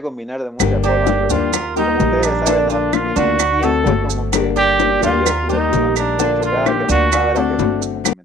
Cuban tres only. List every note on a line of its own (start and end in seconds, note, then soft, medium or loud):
0.84 1.29 D4 medium
1.30 1.53 G4 medium
1.53 1.76 A#4 medium
1.77 2.22 G4 medium
2.23 2.46 A#4 medium
2.46 2.69 D4 medium
2.70 3.15 F4 medium
3.16 3.39 D4 medium
3.39 3.62 F#4 medium
3.63 4.08 A4 medium
4.56 5.01 D4 medium
5.03 5.25 G4 medium
5.26 5.49 A#4 medium
5.49 5.95 G4 medium
5.96 6.19 A#4 medium
6.19 6.42 D4 medium
6.42 6.88 F4 medium
6.89 7.11 D4 medium
7.12 7.35 F#4 medium
7.36 7.81 A4 medium